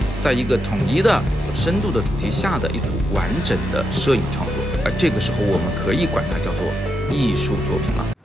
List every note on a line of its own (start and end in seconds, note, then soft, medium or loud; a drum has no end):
0.00 0.76 G1 loud
0.00 0.78 G2 loud
0.00 kick loud
0.00 crash medium
0.49 crash medium
0.79 1.24 C#1 loud
0.79 1.25 C#2 loud
0.79 snare loud
0.79 crash medium
1.25 1.57 D1 medium
1.25 1.56 D2 loud
1.25 kick loud
1.25 crash medium
1.57 2.33 C#1 loud
1.57 2.37 C#2 loud
1.57 high tom medium
2.06 kick medium
2.23 snare medium
2.37 3.12 D1 loud
2.37 3.15 D2 loud
2.37 snare loud
2.84 floor tom loud
3.00 kick loud
3.15 3.91 B0 loud
3.15 3.93 B1 loud
3.15 kick loud
3.15 crash loud
3.15 crash medium
3.63 crash medium
3.94 4.70 C#1 medium
3.94 4.71 C#2 loud
3.94 snare loud
3.94 crash medium
4.22 snare soft
4.43 crash medium
4.48 4.73 B4 medium
4.72 5.49 B0 loud
4.72 5.51 B1 loud
4.72 6.27 D5 loud
4.72 kick loud
4.72 crash medium
5.22 crash medium
5.51 6.27 D1 medium
5.51 6.29 D2 loud
5.51 snare loud
5.51 crash medium
6.01 crash medium
6.29 7.06 G1 loud
6.29 7.08 G2 loud
6.29 6.56 B4 medium
6.29 kick loud
6.29 crash medium
6.59 6.83 D5 medium
6.79 crash medium
6.86 7.10 A4 medium
7.09 7.84 C#1 medium
7.09 7.87 C#2 loud
7.09 7.86 F#4 loud
7.09 snare loud
7.09 crash medium
7.57 crash medium
7.88 8.13 A1 loud
7.88 8.13 A2 loud
7.88 kick loud
7.88 crash medium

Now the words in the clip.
在一个统一的、有深度的主题下的一组完整的摄影创作，而这个时候我们可以管它叫做艺术作品了。